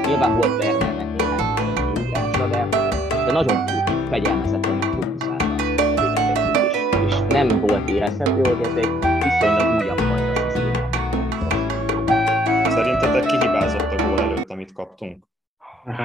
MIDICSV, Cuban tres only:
0, 0, Header, 1, 2, 480
1, 0, Start_track
1, 0, Key_signature, 1, "major"
1, 0, Tempo, 381922
1, 1021, Time_signature, 4, 2, 24, 8
1, 18142, End_track
2, 0, Start_track
2, 0, Title_t, "Cuban tres"
2, 0, Program_c, 0, 25
2, 55, Note_on_c, 0, 69, 81
2, 504, Note_off_c, 0, 69, 0
2, 539, Note_on_c, 0, 71, 79
2, 772, Note_off_c, 0, 71, 0
2, 777, Note_on_c, 0, 73, 94
2, 1012, Note_off_c, 0, 73, 0
2, 1503, Note_on_c, 0, 71, 82
2, 1736, Note_off_c, 0, 71, 0
2, 1742, Note_on_c, 0, 69, 78
2, 1976, Note_off_c, 0, 69, 0
2, 1982, Note_on_c, 0, 71, 70
2, 2430, Note_off_c, 0, 71, 0
2, 2464, Note_on_c, 0, 72, 66
2, 2697, Note_off_c, 0, 72, 0
2, 2706, Note_on_c, 0, 74, 80
2, 2939, Note_off_c, 0, 74, 0
2, 3426, Note_on_c, 0, 76, 95
2, 3659, Note_off_c, 0, 76, 0
2, 3666, Note_on_c, 0, 74, 90
2, 3899, Note_off_c, 0, 74, 0
2, 3905, Note_on_c, 0, 76, 78
2, 4353, Note_off_c, 0, 76, 0
2, 4381, Note_on_c, 0, 78, 80
2, 4617, Note_off_c, 0, 78, 0
2, 4626, Note_on_c, 0, 79, 90
2, 4770, Note_off_c, 0, 79, 0
2, 7023, Note_on_c, 0, 71, 90
2, 7258, Note_off_c, 0, 71, 0
2, 7266, Note_on_c, 0, 74, 95
2, 7500, Note_off_c, 0, 74, 0
2, 7508, Note_on_c, 0, 76, 97
2, 7741, Note_off_c, 0, 76, 0
2, 7749, Note_on_c, 0, 78, 103
2, 7981, Note_off_c, 0, 78, 0
2, 7989, Note_on_c, 0, 76, 92
2, 8221, Note_off_c, 0, 76, 0
2, 8230, Note_on_c, 0, 74, 88
2, 8462, Note_off_c, 0, 74, 0
2, 8469, Note_on_c, 0, 71, 82
2, 9138, Note_off_c, 0, 71, 0
2, 10870, Note_on_c, 0, 71, 74
2, 11334, Note_off_c, 0, 71, 0
2, 11347, Note_on_c, 0, 67, 69
2, 11579, Note_off_c, 0, 67, 0
2, 11588, Note_on_c, 0, 59, 76
2, 11820, Note_off_c, 0, 59, 0
2, 11830, Note_on_c, 0, 64, 74
2, 12293, Note_off_c, 0, 64, 0
2, 12308, Note_on_c, 0, 71, 65
2, 12540, Note_off_c, 0, 71, 0
2, 12554, Note_on_c, 0, 59, 82
2, 12783, Note_off_c, 0, 59, 0
2, 12795, Note_on_c, 0, 63, 71
2, 13256, Note_off_c, 0, 63, 0
2, 13274, Note_on_c, 0, 59, 78
2, 13735, Note_off_c, 0, 59, 0
2, 13750, Note_on_c, 0, 66, 64
2, 14213, Note_off_c, 0, 66, 0
2, 14224, Note_on_c, 0, 64, 69
2, 14690, Note_off_c, 0, 64, 0
2, 14704, Note_on_c, 0, 73, 67
2, 15169, Note_off_c, 0, 73, 0
2, 15182, Note_on_c, 0, 67, 69
2, 15415, Note_off_c, 0, 67, 0
2, 15416, Note_on_c, 0, 61, 79
2, 15652, Note_off_c, 0, 61, 0
2, 15656, Note_on_c, 0, 64, 71
2, 16125, Note_off_c, 0, 64, 0
2, 16142, Note_on_c, 0, 74, 66
2, 16375, Note_off_c, 0, 74, 0
2, 16380, Note_on_c, 0, 62, 86
2, 16614, Note_off_c, 0, 62, 0
2, 16624, Note_on_c, 0, 66, 74
2, 17088, Note_off_c, 0, 66, 0
2, 17105, Note_on_c, 0, 62, 77
2, 17569, Note_off_c, 0, 62, 0
2, 17583, Note_on_c, 0, 69, 69
2, 18047, Note_off_c, 0, 69, 0
2, 18063, Note_on_c, 0, 66, 72
2, 18142, Note_off_c, 0, 66, 0
2, 18142, End_track
0, 0, End_of_file